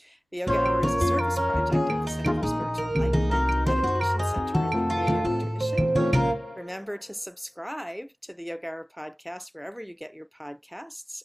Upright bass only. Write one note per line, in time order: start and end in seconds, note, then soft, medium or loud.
0.47 0.97 A#1 medium
1.00 1.50 F2 medium
1.54 2.37 D#2 medium
2.43 2.92 A#1 loud
2.95 3.78 C2 medium
3.83 4.33 F#2 medium
4.36 5.19 F2 medium
5.24 5.74 A2 medium
5.78 6.09 A#2 medium
6.13 6.30 A#1 medium